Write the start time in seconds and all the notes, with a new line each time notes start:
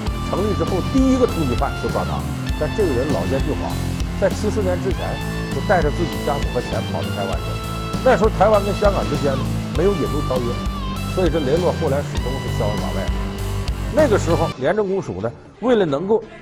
Already playing: A3
0.07 F1 F2 C3 F3 D5, kick, open hi-hat
0.37 F1, open hi-hat
0.67 F1 F2 C3 F3 D5, snare, open hi-hat
0.83 snare
0.97 F1 C3 F3, kick, open hi-hat
1.28 F1 E5, open hi-hat
1.58 C3 F3 F5, kick, open hi-hat
1.75 snare
1.88 D2 F2 C3 F3, snare, open hi-hat
2.19 open hi-hat
2.47 F1 F2 C3 F3 A5, kick, open hi-hat
2.79 F1, open hi-hat
3.08 F1 F2 C3 F3, snare, open hi-hat
3.25 snare
3.40 F1 C3 F3, kick, open hi-hat
3.70 F1, open hi-hat
4.00 F1 C3 F3, kick, open hi-hat
4.29 F1 F2 C3 F3, snare, open hi-hat
4.61 open hi-hat
4.89 A1 A2 E3 A3 A5, kick, open hi-hat
5.21 A1, open hi-hat
5.50 A1 A2 E3 A3 B5, snare, open hi-hat
5.68 snare
5.81 A1 E3 A3, kick, open hi-hat
6.12 A1 B5, open hi-hat
6.42 E3 A3 A5, kick, open hi-hat
6.59 snare
6.72 G2 A2 E3 A3 G5, snare, open hi-hat
7.02 F5, open hi-hat
7.32 A1 A2 E3 A3 E5, kick, open hi-hat
7.63 A1, open hi-hat
7.93 A1 A2 E3 A3, snare, open hi-hat
8.24 A1 E3 A3, kick, open hi-hat
8.54 A1 E5, open hi-hat
8.84 A1 E3 A3, kick, open hi-hat
9.01 snare
9.14 A1 A2 E3 A3, snare, open hi-hat
9.45 open hi-hat
9.74 G1 G2 D3 G3 D5, kick, open hi-hat
10.05 G1, open hi-hat
10.35 G1 G2 D3 G3 D5, snare, open hi-hat
10.51 snare
10.65 G1 D3 G3, kick, open hi-hat
10.84 C5
10.95 G1 E5, open hi-hat
11.26 D3 G3 G5, kick, open hi-hat
11.56 F2 G2 D3 G3, snare, open hi-hat
11.87 open hi-hat
12.15 G1 G2 D3 G3 B5, kick, open hi-hat
12.47 G1, open hi-hat
12.76 G1 G2 D3 G3, snare, open hi-hat
12.94 snare
13.06 G1 D3 G3, kick, open hi-hat
13.38 G1, open hi-hat
13.67 G1 D3 G3, kick, open hi-hat
13.97 G1 G2 D3 G3, snare, open hi-hat
14.29 D5, open hi-hat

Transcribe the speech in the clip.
成立之后，第一个通缉犯就抓他，但这个人老奸巨猾，在七四年之前就带着自己家属和钱跑到台湾去了。那时候台湾跟香港之间呢没有引渡条约，所以这雷洛后来始终是销恩法外。那个时候廉政公署呢，为了能够